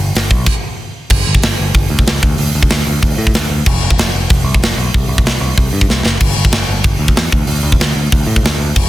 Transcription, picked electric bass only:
0.00 0.12 G1 loud
0.15 0.29 G1 medium
0.31 0.44 B1 medium
1.10 1.22 G1 loud
1.27 1.39 G1 medium
1.42 1.54 G1 medium
1.59 1.71 G1 loud
1.74 1.86 G1 loud
1.90 2.02 D2 loud
2.07 2.18 C#2 medium
2.23 2.35 D2 medium
2.39 2.50 D2 loud
2.55 2.67 D2 loud
2.72 2.83 D2 loud
2.87 2.98 D2 medium
3.03 3.14 D2 loud
3.18 3.30 A2 loud
3.34 3.45 D2 medium
3.50 3.62 D2 loud
3.66 3.78 F1 loud
3.82 3.93 F1 loud
3.98 4.09 F1 medium
4.13 4.25 F1 medium
4.30 4.42 F1 loud
4.44 4.56 C2 loud
4.60 4.72 F1 loud
4.77 4.89 B1 medium
4.94 5.06 C2 loud
5.08 5.20 C2 loud
5.24 5.36 C2 medium
5.40 5.52 C2 medium
5.57 5.69 C2 loud
5.73 5.85 G2 loud
5.89 6.00 C2 medium
6.05 6.16 F#1 medium
6.21 6.33 G1 medium
6.36 6.48 G1 medium
6.52 6.64 G1 medium
6.68 6.80 G1 loud
6.84 6.96 G1 loud
6.99 7.11 D2 loud
7.16 7.28 E2 medium
7.33 7.44 D2 medium
7.48 7.60 D2 medium
7.63 7.75 D2 loud
7.80 7.92 D2 loud
7.95 8.07 D2 medium
8.12 8.24 D2 loud
8.27 8.39 A2 loud
8.43 8.55 D2 loud
8.58 8.70 D2 medium
8.76 8.87 F1 medium

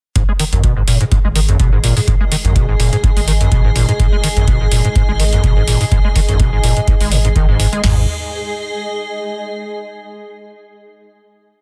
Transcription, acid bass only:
0.16 0.23 G#2 medium
0.29 0.32 G#3 medium
0.40 0.44 D#3 medium
0.53 0.62 F#2 medium
0.64 0.74 B2 medium
0.77 0.83 G#2 medium
0.88 0.98 A#2 medium
1.01 1.04 G#2 loud
1.12 1.19 G#2 medium
1.25 1.28 G#3 medium
1.35 1.40 D#3 medium
1.49 1.58 F#2 medium
1.60 1.70 B2 medium
1.73 1.79 G#2 medium
1.84 1.94 A#2 medium
1.97 2.00 G#2 loud
2.08 2.15 G#2 medium
2.21 2.24 G#3 medium
2.32 2.36 D#3 medium
2.45 2.54 F#2 medium
2.56 2.66 B2 medium
2.69 2.75 G#2 medium
2.80 2.90 A#2 medium
2.93 2.96 G#2 loud
3.04 3.11 G#2 medium
3.17 3.20 G#3 medium
3.28 3.32 D#3 medium
3.40 3.50 F#2 medium
3.52 3.62 B2 medium
3.65 3.71 G#2 medium
3.76 3.86 A#2 medium
3.89 3.92 G#2 loud
4.00 4.07 G#2 medium
4.13 4.16 G#3 medium
4.24 4.28 D#3 medium
4.37 4.46 F#2 medium
4.48 4.58 B2 medium
4.61 4.67 G#2 medium
4.72 4.82 A#2 medium
4.85 4.88 G#2 loud
4.96 5.03 G#2 medium
5.09 5.12 G#3 medium
5.20 5.24 D#3 medium
5.33 5.42 F#2 medium
5.44 5.54 B2 medium
5.57 5.63 G#2 medium
5.68 5.78 A#2 medium
5.81 5.84 G#2 loud
5.92 5.99 G#2 medium
6.05 6.08 G#3 medium
6.16 6.20 D#3 medium
6.29 6.38 F#2 medium
6.40 6.50 B2 medium
6.53 6.59 G#2 medium
6.64 6.74 A#2 medium
6.77 6.80 G#2 loud
6.88 6.95 G#2 medium
7.01 7.13 G#3 medium
7.12 7.19 F#2 medium
7.25 7.28 G#2 medium
7.36 7.46 D#3 medium
7.49 7.58 G#2 loud
7.60 7.67 G#2 loud
7.73 7.82 G#3 medium
7.84 8.06 G#2 medium

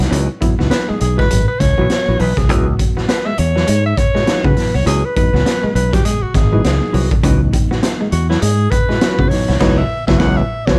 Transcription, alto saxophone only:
0.70 0.91 B4 medium
0.89 1.01 G#4 medium
1.01 1.18 G#4 medium
1.19 1.46 B4 medium
1.48 1.62 B4 loud
1.60 2.22 C#5 loud
2.21 2.39 B4 medium
2.38 2.67 G#4 medium
3.08 3.28 B4 medium
3.26 3.40 E5 loud
3.38 3.85 C#5 loud
3.86 3.99 E5 loud
3.97 4.47 C#5 loud
4.45 4.77 B4 medium
4.75 4.86 C#5 medium
4.87 5.06 G#4 medium
5.05 5.16 B4 medium
5.17 5.72 B4 loud
5.75 5.95 B4 medium
5.93 6.06 G4 medium
6.05 6.24 G#4 medium
6.22 6.37 F#4 medium
6.35 7.24 G#4 medium
8.12 8.29 F#4 medium
8.29 8.43 E4 medium
8.41 8.72 G#4 loud
8.70 9.30 B4 loud
9.29 9.58 C#5 medium
9.59 9.79 C#5 loud
9.78 10.06 E5 loud
10.07 10.20 E5 medium
10.19 10.38 F#5 loud
10.37 10.67 E5 medium
10.66 10.79 C#5 loud

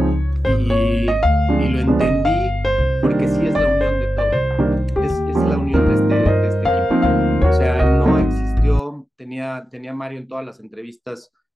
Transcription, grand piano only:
0.00 0.28 C#5 medium
0.45 0.51 C5 medium
0.70 1.11 C#5 medium
1.08 1.22 D#5 medium
1.23 1.83 F5 loud
1.49 1.61 F3 medium
1.49 1.62 G#3 soft
1.49 1.62 C4 soft
1.49 1.62 D4 medium
1.87 2.00 F3 medium
1.87 2.00 G#3 medium
1.87 2.00 B3 medium
1.87 2.01 D4 medium
2.00 2.24 D#5 medium
2.25 2.65 F5 medium
2.65 3.52 C5 loud
3.03 3.53 D#3 medium
3.03 3.53 G3 medium
3.03 3.53 A#3 medium
3.03 3.54 D4 medium
3.55 3.81 D5 loud
3.81 4.17 C5 medium
4.18 4.32 D5 medium
4.32 4.98 C5 medium
4.59 4.71 D#3 medium
4.59 4.71 G3 medium
4.59 4.71 A#3 medium
4.59 4.71 D4 medium
4.96 5.69 G4 medium
5.35 5.48 F3 medium
5.35 5.48 G3 medium
5.35 5.48 A#3 soft
5.35 5.48 C#4 medium
5.74 6.24 G#2 medium
5.74 6.24 D#3 soft
5.74 6.24 F3 soft
5.74 6.24 A#3 soft
5.74 6.24 C4 medium
5.74 6.48 D#4 medium
5.74 6.48 F4 medium
5.74 6.13 A#4 medium
6.11 6.25 D5 medium
6.26 6.66 A#4 medium
6.26 6.66 C5 medium
6.26 6.62 D#5 medium
6.65 7.04 A#4 medium
6.65 7.03 C5 medium
6.65 7.01 F5 medium
6.90 7.40 F3 medium
6.90 7.40 A#3 medium
6.90 7.40 C4 medium
6.90 7.40 D#4 medium
7.02 7.40 A#4 medium
7.02 7.40 C5 medium
7.02 7.43 F5 medium
7.42 7.81 F#4 medium
7.42 7.81 A#4 medium
7.42 7.82 C#5 medium
7.79 8.79 F#4 medium
7.79 8.18 A#4 medium
7.79 8.78 D#5 medium
8.06 8.18 F#3 medium
8.06 8.18 A3 medium
8.06 8.19 C4 medium
8.06 8.19 D#4 medium

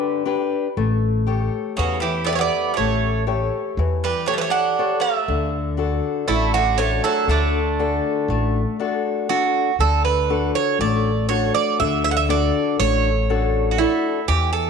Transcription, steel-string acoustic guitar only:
0.00 0.24 D3 medium
0.00 0.24 D4 soft
0.00 0.25 G4 soft
0.00 0.25 B4 medium
0.26 0.66 D4 soft
0.26 0.67 G4 soft
0.26 0.67 B4 soft
0.77 1.75 A3 medium
1.27 2.07 G4 soft
1.27 2.08 A4 soft
1.27 2.08 C#5 soft
1.78 2.75 E3 medium
2.28 3.08 G4 soft
2.28 3.08 A4 soft
2.28 3.09 E5 soft
2.79 3.76 A3 medium
3.27 4.08 G4 soft
3.27 4.08 A4 soft
3.27 4.08 C#5 medium
3.79 4.76 E3 medium
4.28 4.78 G4 soft
4.28 4.78 A4 soft
4.28 4.78 C#5 medium
4.79 5.19 G4 soft
4.79 5.19 A4 soft
4.79 5.19 C#5 medium
5.28 6.26 D3 medium
5.77 6.58 D4 soft
5.77 6.58 F#4 soft
5.77 6.59 A4 soft
6.27 7.25 A3 medium
6.78 7.58 D4 soft
6.78 7.58 F#4 soft
6.78 7.59 A4 medium
7.28 8.26 D3 medium
7.79 8.59 D4 medium
7.79 8.59 F#4 soft
7.79 8.60 A4 medium
8.30 9.26 A3 medium
8.79 9.29 D4 soft
8.79 9.29 F#4 soft
8.79 9.29 A4 medium
9.30 9.70 D4 medium
9.30 9.70 F#4 soft
9.30 9.70 A4 medium
9.80 10.76 D3 medium
10.30 11.09 D4 soft
10.30 11.09 F#4 soft
10.30 11.10 A4 medium
10.81 11.76 A3 medium
11.30 12.09 D4 soft
11.30 12.09 F#4 soft
11.30 12.10 A4 medium
11.80 12.76 D3 medium
12.29 13.08 D4 medium
12.29 13.09 F#4 soft
12.29 13.09 A4 medium
12.80 13.76 A3 medium
13.30 13.79 D4 soft
13.30 13.79 F#4 soft
13.30 13.79 A4 medium
13.80 14.19 D4 medium
13.80 14.19 F#4 soft
13.80 14.19 A4 medium
14.29 14.69 E3 medium

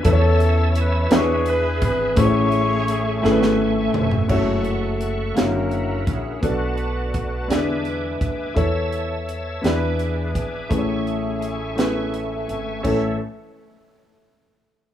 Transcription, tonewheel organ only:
0.00 1.09 E5 medium
0.04 1.10 C#5 medium
0.04 1.10 A5 medium
0.04 1.10 E6 medium
1.12 2.17 B4 medium
1.12 4.27 E5 medium
1.12 4.27 G#5 medium
2.18 4.28 A3 medium
2.18 4.29 C#6 medium
4.30 5.36 A4 medium
4.30 6.41 E5 medium
4.30 6.41 F#5 medium
4.30 5.36 C#6 medium
5.35 6.41 A#4 medium
6.43 8.55 B4 medium
6.43 7.49 F#5 medium
6.43 7.48 A5 medium
7.50 12.82 E5 medium
7.50 8.56 G#5 medium
7.50 8.56 D6 medium
8.57 9.63 C#5 medium
8.57 9.63 A5 medium
8.57 9.63 E6 medium
9.64 10.70 B4 medium
9.64 12.82 G#5 medium
9.64 10.70 D6 medium
10.69 12.82 A3 medium
10.69 12.82 C#6 medium
12.83 13.17 A3 medium
12.83 13.17 A4 medium
12.83 13.17 C#5 medium
12.83 13.17 E5 medium

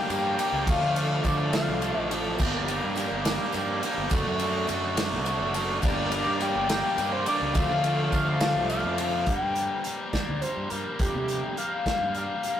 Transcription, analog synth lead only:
0.00 0.71 G5 loud
0.70 1.25 F5 loud
1.25 1.51 D5 medium
1.54 1.99 F5 medium
1.99 2.14 D#5 medium
5.85 6.43 D5 loud
6.42 7.14 G5 loud
7.12 7.26 C5 loud
7.28 7.57 D5 loud
7.55 8.12 F5 loud
8.13 8.66 F5 medium
8.69 9.29 F5 loud
9.27 9.85 G5 medium
10.13 10.43 D5 medium
10.41 10.72 C5 medium
10.70 10.99 A#4 medium
11.01 11.54 G4 loud
11.58 12.59 F5 loud

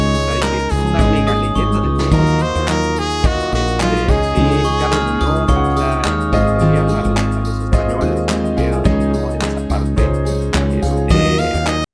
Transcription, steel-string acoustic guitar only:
0.00 0.15 C#3 medium
0.00 0.15 G#3 medium
0.00 0.15 C#4 medium
0.00 0.15 D#4 medium
0.00 0.13 G#4 medium
0.14 0.43 C#4 soft
0.14 0.43 D#4 soft
0.14 0.43 G#4 medium
0.43 0.99 G#3 medium
0.43 0.99 C#4 medium
0.43 1.00 D#4 medium
0.43 1.00 G#4 medium
0.99 1.27 G#2 medium
0.99 1.27 C#3 medium
0.99 1.28 G#3 medium
0.99 1.28 C#4 medium
0.99 1.27 D#4 medium
0.99 1.26 G#4 medium
1.27 1.54 G#3 soft
1.27 1.55 C#4 soft
1.27 1.56 D#4 soft
1.27 1.55 G#4 medium
1.55 1.83 G#3 medium
1.55 1.84 C#4 medium
1.55 1.83 D#4 medium
1.55 1.82 G#4 medium
1.83 2.12 G#3 soft
1.83 2.12 C#4 medium
1.83 2.11 D#4 medium
1.83 2.12 G#4 medium
2.11 2.40 D#3 medium
2.11 2.40 F#3 medium
2.11 2.40 D#4 medium
2.11 2.39 F4 medium
2.11 2.38 A#4 medium
2.41 2.67 D#4 soft
2.41 2.68 F4 soft
2.68 3.52 F#3 medium
2.68 3.54 D#4 medium
2.68 3.52 F4 medium
2.68 3.50 A#4 medium
3.51 3.79 D#4 soft
3.51 3.81 F4 soft
3.51 3.80 A#4 medium
3.80 4.08 F#3 medium
3.80 4.08 D#4 medium
3.80 4.08 F4 medium
3.80 4.07 A#4 medium
4.07 4.36 C#4 soft
4.07 4.36 D#4 soft
4.07 4.36 G#4 soft
4.36 4.65 C#3 medium
4.36 4.65 G#3 medium
4.36 4.65 C#4 medium
4.36 4.64 D#4 medium
4.36 4.63 G#4 loud
4.64 4.92 C#4 soft
4.64 4.92 D#4 medium
4.64 4.92 G#4 medium
4.92 6.03 G#3 medium
4.92 5.77 C#4 medium
4.92 5.77 D#4 medium
4.92 5.75 G#4 medium
5.75 6.03 C#4 soft
5.75 6.04 D#4 medium
5.75 6.04 G#4 medium
6.03 6.32 G#3 medium
6.03 6.33 C#4 medium
6.03 6.33 D#4 medium
6.03 6.31 G#4 medium
6.32 6.59 G#3 medium
6.32 6.60 C4 medium
6.32 6.60 F4 medium
6.32 6.60 G#4 medium
6.60 6.89 G#2 medium
6.60 6.89 D#3 medium
6.60 6.89 G#3 medium
6.60 6.89 C4 loud
6.60 6.87 F4 loud
6.60 6.87 G#4 loud
6.88 7.15 G#3 medium
6.88 7.16 C4 soft
6.88 7.17 F4 medium
6.88 7.17 G#4 medium
7.16 8.03 G#3 medium
7.16 8.01 C4 medium
7.16 8.00 F4 medium
7.16 8.00 G#4 medium
8.00 8.27 G#3 soft
8.00 8.29 C4 medium
8.00 8.29 F4 medium
8.00 8.29 G#4 medium
8.29 8.57 G#3 medium
8.29 8.57 C4 medium
8.29 8.56 F4 medium
8.29 8.55 G#4 medium
8.57 8.85 G#3 soft
8.57 8.86 C4 medium
8.57 8.86 F4 medium
8.57 8.85 G#4 medium
8.86 9.14 C#3 medium
8.86 9.14 G#3 loud
8.86 9.14 C#4 loud
8.86 9.13 D#4 loud
8.86 9.12 G#4 loud
9.13 9.41 C#4 medium
9.13 9.42 D#4 medium
9.13 9.42 G#4 medium
9.41 10.26 G#3 medium
9.41 10.26 C#4 medium
9.41 10.26 D#4 medium
9.41 10.24 G#4 medium
10.25 10.53 C#4 soft
10.25 10.54 D#4 soft
10.25 10.54 G#4 medium
10.53 10.82 G#3 medium
10.53 10.83 C#4 medium
10.53 10.82 D#4 medium
10.53 10.81 G#4 medium
10.82 11.11 C#4 soft
10.82 11.10 D#4 medium
10.82 11.11 G#4 medium
11.10 11.38 D#3 medium
11.10 11.39 F#3 medium
11.10 11.39 D#4 medium
11.10 11.38 F4 medium
11.10 11.36 A#4 medium
11.38 11.66 D#4 soft
11.38 11.67 F4 soft
11.38 11.66 A#4 medium
11.66 11.84 F#3 medium
11.66 11.84 D#4 medium
11.66 11.84 F4 medium
11.66 11.84 A#4 medium

